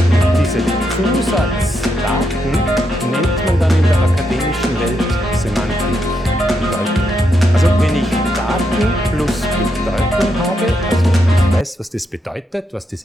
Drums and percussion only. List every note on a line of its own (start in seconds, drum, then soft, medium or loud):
0.12 snare medium
0.21 kick loud
0.21 ride medium
0.21 shaker medium
0.34 snare medium
0.34 shaker soft
0.44 ride medium
0.44 shaker soft
0.58 snare medium
0.67 snare loud
0.67 ride medium
0.67 shaker medium
0.81 snare soft
0.81 shaker soft
0.91 clap loud
0.91 ride medium
0.91 shaker soft
1.04 snare soft
1.14 snare medium
1.14 ride medium
1.14 shaker medium
1.27 snare medium
1.27 shaker soft
1.37 kick loud
1.37 ride medium
1.37 shaker soft
1.61 kick loud
1.61 ride medium
1.61 shaker medium
1.74 snare soft
1.74 shaker soft
1.83 snare loud
1.83 clap loud
1.83 ride medium
1.83 shaker soft
1.98 snare soft
2.07 ride medium
2.07 shaker medium
2.21 snare medium
2.21 shaker soft
2.30 ride medium
2.30 shaker soft
2.54 kick medium
2.54 ride medium
2.54 shaker medium
2.68 ride soft
2.68 shaker soft
2.77 snare loud
2.77 clap loud
2.77 ride medium
2.77 shaker soft
2.91 snare soft
3.00 ride medium
3.00 shaker medium
3.14 ride soft
3.14 shaker soft
3.23 kick loud
3.23 ride medium
3.23 shaker soft
3.37 ride soft
3.47 kick loud
3.47 ride medium
3.47 shaker medium
3.60 snare soft
3.60 shaker soft
3.70 snare loud
3.70 clap loud
3.70 ride medium
3.70 shaker soft
3.84 snare medium
3.93 kick loud
3.93 ride medium
3.93 shaker medium
4.07 shaker soft
4.17 ride medium
4.17 shaker soft
4.30 snare medium
4.40 ride medium
4.40 shaker medium
4.54 shaker soft
4.64 snare loud
4.64 clap loud
4.64 ride medium
4.64 shaker soft
4.77 snare soft
4.87 ride medium
4.87 shaker medium
5.00 snare loud
5.00 ride medium
5.00 shaker soft
5.09 kick loud
5.09 ride medium
5.09 shaker soft
5.33 kick medium
5.33 ride medium
5.33 shaker medium
5.46 snare soft
5.46 shaker soft
5.55 snare loud
5.55 clap loud
5.55 ride loud
5.55 shaker soft
5.70 snare soft
5.79 ride medium
5.79 shaker medium
5.92 snare medium
5.92 shaker soft
6.02 ride medium
6.02 shaker soft
6.25 kick medium
6.25 ride medium
6.25 shaker medium
6.39 ride soft
6.39 shaker soft
6.49 snare loud
6.49 clap loud
6.49 ride medium
6.49 shaker soft
6.62 snare soft
6.72 ride medium
6.72 shaker medium
6.86 ride medium
6.86 shaker soft
6.96 kick loud
6.96 ride medium
6.96 shaker soft
7.09 ride soft
7.18 kick medium
7.18 ride medium
7.18 shaker medium
7.32 snare soft
7.32 shaker soft
7.42 snare loud
7.42 clap loud
7.42 ride medium
7.42 shaker soft
7.56 snare medium
7.65 kick medium
7.65 ride medium
7.65 shaker medium
7.79 snare medium
7.79 shaker soft
7.88 ride medium
7.88 shaker soft
8.02 snare medium
8.12 snare loud
8.12 ride medium
8.12 shaker medium
8.25 snare soft
8.25 shaker soft
8.35 clap loud
8.35 ride medium
8.35 shaker soft
8.49 snare soft
8.59 snare medium
8.59 ride medium
8.59 shaker medium
8.72 snare medium
8.72 shaker soft
8.81 kick loud
8.81 ride loud
8.81 shaker soft
9.05 kick medium
9.05 ride medium
9.05 shaker medium
9.18 snare soft
9.18 shaker soft
9.28 snare loud
9.28 clap loud
9.28 ride loud
9.28 shaker soft
9.42 snare soft
9.51 ride medium
9.51 shaker medium
9.65 snare medium
9.65 shaker soft
9.75 ride medium
9.75 shaker soft
9.98 kick loud
9.98 ride medium
9.98 shaker medium
10.11 ride soft
10.11 shaker soft
10.21 snare loud
10.21 clap loud
10.21 ride medium
10.21 shaker soft
10.35 snare medium
10.44 ride medium
10.44 shaker medium
10.58 ride soft
10.58 shaker soft
10.68 kick loud
10.68 ride medium
10.68 shaker soft
10.82 ride soft
10.91 snare loud
10.91 ride medium
10.91 shaker medium
11.04 snare loud
11.04 ride medium
11.04 shaker soft
11.14 snare loud
11.14 clap loud
11.14 ride medium
11.14 shaker soft
11.28 snare soft
11.38 kick medium
11.38 ride medium
11.38 shaker medium
11.51 snare medium
11.51 shaker soft